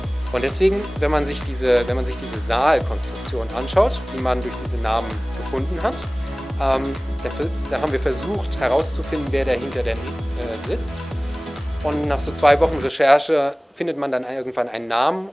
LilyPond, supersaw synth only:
\new Staff \with { instrumentName = "Supersaw synth" } { \time 4/4 \key b \major \tempo 4 = 130 <fis b dis' b' dis''>8. <fis b dis' b' dis''>8. <fis b dis' b' dis''>8 <fis b dis' b' dis''>8. <fis b dis' b' dis''>8 r16 <fis b dis' b' dis''>8 | <fis b dis' b' dis''>8. <fis b dis' b' dis''>8. <fis b dis' b' dis''>8 <fis b dis' b' dis''>8. <fis b dis' b' dis''>8 r16 <fis b dis' b' dis''>8 | <fis b dis' b' dis''>8. <fis b dis' b' dis''>8. <fis b dis' b' dis''>8 <fis b dis' b' dis''>8. <fis b dis' b' fis''>16 <fis b dis' b' gis''>4 | <gis cis' e' cis'' e''>8. <gis cis' e' cis'' e''>8. <gis cis' e' cis'' e''>8 <gis cis' e' cis'' e''>8. <gis cis' e' cis'' e''>8 r16 <gis cis' e' cis'' e''>8 |
<gis cis' e' cis'' e''>8. <gis cis' e' cis'' e''>8. <gis cis' e' cis'' e''>8 <gis cis' e' cis'' e''>8. <gis cis' e' cis'' e''>8 r16 <gis cis' e' cis'' e''>8 | <gis b e' b' e''>8. <gis b e' b' e''>8. <gis b e' b' e''>8 <gis b e' b' e''>8. <gis b e' b' e''>8 r16 <gis b e' b' e''>8 | <gis b e' b' e''>8. <gis b e' b' e''>8. <gis b e' b' e''>8 <gis b e' b' e''>8. <gis b e' b' e''>8 r16 <gis b e' b' e''>8 | }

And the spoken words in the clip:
Und deswegen, wenn man sich diese, wenn man sich diese Saalkonstruktion anschaut, die man durch diese Namen gefunden hat, ähm, dann, dann, haben wir versucht herauszufinden, wer dahinter denn äh, sitzt. Und nach so zwei Wochen Recherche findet man dann irgendwann einen Namen.